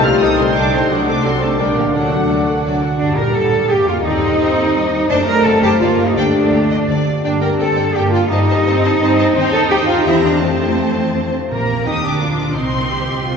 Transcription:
Already playing: C2 C3 G3 D#4 G4 A4 G5
0.05 A3 C4 F4 G4 A4 F6
0.21 C2 G3 D#4 A4 C5 G5 D#6
0.25 G3 D#4
0.39 A3 C4 G4 A4 C6
0.56 C2 G3 D4 D#4 A4 C5 D6
0.72 C3 A3 C4 G4 A4 C6
0.77 D4
0.82 A4
0.87 F#3 F#4 A4 D5
0.91 C2 F#3 A3 D4 F#5
1.07 A3 C4 D4 A4 C5 D6
1.23 C2 F#3 A3 C4 D4 F#4 A4 D5 C6
1.40 A#2 A3 C4 A4 C5 A5
1.46 D4
1.51 A#4
1.55 G3 D4 A#4 D5
1.60 A#1 G3 A#3 D4 G5
1.76 D3 F3 A#3 G4 A#4 F5
1.81 D4
1.91 D2 F#3 D4 F#4 A4 D5
1.95 F#3 A3 D4 D5 F#5
2.11 A3 F#4 A4 F#5
2.29 D2 F#3 D4 F#4 D5
2.47 A3 F#4 A4 F#5
2.64 D2 F#3 D4 F#4 D5
2.82 A3 F#4 A4 F#5
2.99 D2 G2 G3 D4 D5
3.17 A#2 A#3 A#4 A#5
3.34 A2 A4 D5 A5
3.69 G2 A#3 G4 G5
3.87 F2 A#3 F4 F5
4.04 D#2 G2 C4 D#4 D#5
4.21 C4
4.40 C4 C5
4.75 G3 C5
4.92 C4
5.09 F#1 F#2 A3 D4 C5 D5 A5
5.26 C4 A#4 A#5
5.44 F#1 F#4 A4 D5 A5
5.61 F#1 G4 C5 G5 A5
5.79 G1 G2 A#3 F4 G4 D5 F5
5.98 G1 D4 G4 A#4
6.06 D#4 D#5
6.16 D2 D3 A3 D4 D5 G5
6.35 A3
6.52 D2 G4 D5
6.69 D2 D#5
6.88 D2 D3 D5
7.06 D2 F#4 D5
7.24 G2 A#3 D4 D5 G5
7.41 A#3 A#4 D5 G5 A#5
7.59 G2 C4 A4 D5 G5 A5
7.76 A#4 D5 G5
7.95 G2 A#3 G4 D5 G5
8.12 A#3 F4 D5 F5 G5
8.30 G2 G3 D#4 C5 D#5 A5
8.47 C4 C5 A5
8.66 G2 C4 C5 A5
8.84 A4 C5 A5
9.00 G2 C4 C5 A5
9.19 C5 A5
9.35 D#2 D#3 C4 D#4 C5 G5
9.52 C4 A4 A5
9.69 G4 C5 G5
9.86 F4 G4 F5
10.05 E2 E3 C4 E4 C5 E5 A#5
10.23 D4 G4 A#4 D5
10.42 F2 F3 A3 C4 C5 A5
10.61 F4
10.98 F5
11.16 C5
11.34 F4
11.51 A#1 A#2 A#3 A#4 A#5
11.70 A#3
11.86 D#2 D#4 F4 G4 D#6
12.03 D2 D4 D6
12.21 F4
12.39 A#3
12.55 C2 A#2 C4 D#4 C6
12.75 A3
12.91 F4 G4
13.09 D#5
13.26 F4 A4

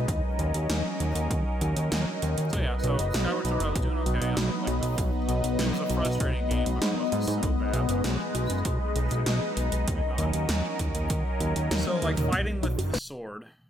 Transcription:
Already playing: D#4 D#5
0.08 D#2 F#3 C#4 A#4, kick, closed hi-hat
0.39 D#2, closed hi-hat
0.54 D#2, closed hi-hat
0.70 D#2, snare, closed hi-hat
1.00 D#2, closed hi-hat
1.15 D#2, closed hi-hat
1.31 D#2, kick, closed hi-hat
1.61 D#2, closed hi-hat
1.77 D#2, closed hi-hat
1.92 D#2, snare, closed hi-hat
2.22 D#2, closed hi-hat
2.38 D#2, closed hi-hat
2.53 B1 F#3 B3 D#4 B4 D#5, kick, closed hi-hat
2.84 B1, closed hi-hat
2.99 F#1, closed hi-hat
3.14 B1, snare, closed hi-hat
3.45 B1, closed hi-hat
3.60 F#1, closed hi-hat
3.75 B1, kick, closed hi-hat
4.06 B1, closed hi-hat
4.21 B1, closed hi-hat
4.37 B1, snare, closed hi-hat
4.67 B1, closed hi-hat
4.83 B1, closed hi-hat
4.98 B1, kick, closed hi-hat
5.28 B1, closed hi-hat
5.44 B1, closed hi-hat
5.59 B1, snare, closed hi-hat
5.90 B1, closed hi-hat
6.05 B1, closed hi-hat
6.20 B1, kick, closed hi-hat
6.51 B1, closed hi-hat
6.66 B1, closed hi-hat
6.82 G#2, snare, closed hi-hat
7.12 G#2, closed hi-hat
7.28 G#2, closed hi-hat
7.43 B1 G#3 D#4, kick, closed hi-hat
7.73 B1, closed hi-hat
7.89 F#1, closed hi-hat
8.04 B1, snare, closed hi-hat
8.35 B1, closed hi-hat
8.50 F#1, closed hi-hat
8.65 B1, kick, closed hi-hat
8.96 B1, closed hi-hat
9.11 B1, closed hi-hat
9.26 B1, snare, closed hi-hat
9.57 B1, closed hi-hat
9.72 B1, closed hi-hat
9.88 D#2 F#3 C#4 A#4, kick, closed hi-hat
10.18 D#2, closed hi-hat
10.33 D#2, closed hi-hat
10.49 D#2, snare, closed hi-hat
10.79 D#2, kick, closed hi-hat
10.95 D#2, closed hi-hat
11.10 D#2, kick, closed hi-hat
11.40 D#2, closed hi-hat
11.56 D#2, closed hi-hat
11.71 D#2, snare, closed hi-hat, high tom
11.87 high tom
12.02 D#2, closed hi-hat
12.17 D#2, closed hi-hat, mid tom
12.32 B1 D#3 F#3 B3 F#4 B4, kick, closed hi-hat, riser
12.63 B1 D#4, closed hi-hat
12.78 F#1 F#4, closed hi-hat
12.94 B1 B4, snare, closed hi-hat

